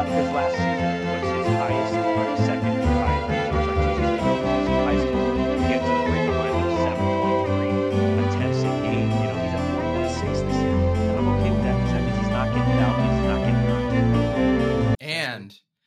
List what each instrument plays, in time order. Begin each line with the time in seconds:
Already playing: viola section D5, violin section F5 A5
0.06 harpsichord A3 C4 F4, cello C4
0.11 cello section F2, harpsichord F2, viola section C5, violin section F5 A5
0.30 harpsichord F2, cello C5
0.34 cello section F2, viola section C5, violin section F5 A5
0.54 harpsichord F2, cello section F2, cello A#4, viola section C5, violin section F5
0.58 violin section A5
0.77 cello section F2, harpsichord F2, cello A4, viola section C5, violin section F5 A5
1.02 cello section F2, harpsichord F2, viola section C5, violin section F5 A5
1.22 cello section F2, harpsichord F2, cello G4, viola section C5, violin section F5 A5
1.44 cello section A2, harpsichord A3 C4 F4, cello F4, viola section C5
1.48 harpsichord A2, violin section F5 A5
1.69 cello section A2, harpsichord A2, cello E4, viola section C5, violin section F5 A5
1.91 cello section A2, harpsichord A2, cello F4, viola section C5, violin section F5 A5
2.05 cello E4
2.15 cello section A2, harpsichord A2, viola section C5, violin section F5 A5
2.27 cello D4
2.38 cello section A2, harpsichord A2, cello C4, viola section C5, violin section F5 A5
2.61 cello section A2, harpsichord A2, cello A#3, viola section C5, violin section F5 A5
2.73 cello C4
2.81 cello section D2, harpsichord D2 B3 F4, cello B3, viola section B4, violin section F5 G5
3.06 harpsichord D2, cello section D2, cello B4, viola section B4, violin section F5 G5
3.29 harpsichord D2, cello section D2, cello A4, viola section B4, violin section F5 G5
3.53 cello section D2, harpsichord D2, cello G4, viola section B4, violin section F5 G5
3.75 harpsichord D2, cello section D2, viola section B4, violin section F5 G5
3.98 harpsichord D2, cello section D2, cello F4, viola section B4, violin section F5 G5
4.18 harpsichord C2 C4 E4, cello section C2, cello E4, viola section C5, violin section E5
4.23 violin section G5
4.44 harpsichord C2, cello section C2, cello D4, viola section C5, violin section E5 G5
4.66 cello section C2, harpsichord C2, cello E4, viola section C5, violin section E5 G5
4.79 cello D4
4.89 cello section C2, harpsichord C2, viola section C5, violin section E5 G5
5.03 cello C4
5.13 cello section C2, harpsichord C2, cello B3, viola section C5, violin section E5 G5
5.36 harpsichord C2, cello section C2, cello C4, viola section C5, violin section E5 G5
5.49 cello D4
5.57 cello section E2, harpsichord E2 C4 E4, cello C4, viola section C5, violin section E5 G5
5.82 harpsichord E2, cello section E2, cello B4, viola section C5, violin section E5 G5
6.06 harpsichord E2, cello section E2, cello A4, viola section C5, violin section E5 G5
6.28 harpsichord E2, cello section E2, cello G4, viola section C5, violin section E5 G5
6.47 harpsichord A3 C4
6.52 harpsichord F2, cello section F2, cello F4, viola section C5, violin section C5 A5
6.74 harpsichord F2, cello section F2, cello E4, viola section C5, violin section C5 A5
6.95 cello section G2, harpsichord G2 C4, cello E4, viola section C5, violin section C5 G5
7.22 harpsichord G2, cello section G2, violin section C5 G5, viola section C5
7.46 harpsichord G2, cello section G2, cello D4, viola section C5, violin section C5 G5
7.70 harpsichord G2, cello section G2, viola section C5, violin section C5 G5
7.91 cello section G2, harpsichord G2 B3 D4, cello A3, viola section B4
7.95 violin section D5 G5
8.17 cello section G2, harpsichord G2, cello B3, viola section B4, violin section D5 G5
8.40 double bass section C2, cello section C3, harpsichord C3, cello C4, viola section A4, violin section E5 G5
8.64 harpsichord C4 E4, cello D4
8.87 double bass section A1, cello section A2, harpsichord A2, cello C4, viola section G4
9.11 cello B3, harpsichord C4 E4
9.33 double bass section F1, cello section F2, harpsichord F2, cello C4, viola section C5, violin section A5
9.57 harpsichord C4 E4, cello D4
9.80 double bass section E1, cello section E2, harpsichord E2, cello E4, violin section E5 G5
9.95 cello F4
10.04 harpsichord C4 E4
10.16 cello E4
10.26 double bass section G1, cello section G2, harpsichord G2, cello D4, viola section A4, violin section C5
10.49 cello C4, harpsichord C4 E4
10.71 double bass section F1, harpsichord F2, cello section F2, cello G3, violin section C5 G5
10.95 cello A3, harpsichord C4 E4
11.17 double bass section G1, harpsichord G2, cello section G2, cello B3, viola section G4, violin section B4 G5
11.41 cello A3, harpsichord D4
11.62 double bass section B1, cello section B2, harpsichord B2, cello G3, viola section G4, violin section D5
11.86 cello F3, harpsichord D4
12.08 double bass section A1, harpsichord A2, cello section A2, cello G3, viola section D5
12.31 cello A3, harpsichord D4
12.53 double bass section B1, harpsichord B2, cello section B2, cello B3, violin section D5 G5
12.68 cello C4
12.78 harpsichord D4
12.89 cello B3
12.99 double bass section C2, cello section C3, harpsichord C3, cello A3, violin section E5 G5
13.22 cello G3, harpsichord D4
13.44 double bass section B1, harpsichord B2, cello section B2, cello A3, viola section B4, violin section D5
13.67 cello B3, harpsichord D4
13.89 double bass section A#1, cello section A#2, harpsichord A#2, cello C4, viola section A4, violin section D5
14.13 harpsichord A#3 D4, cello D4
14.35 double bass section C2, cello section C3, harpsichord C3, cello C4, violin section F5
14.57 cello A#3, harpsichord A#3 D4
14.81 double bass section A1, cello section A2, harpsichord A2, cello C4, violin section F5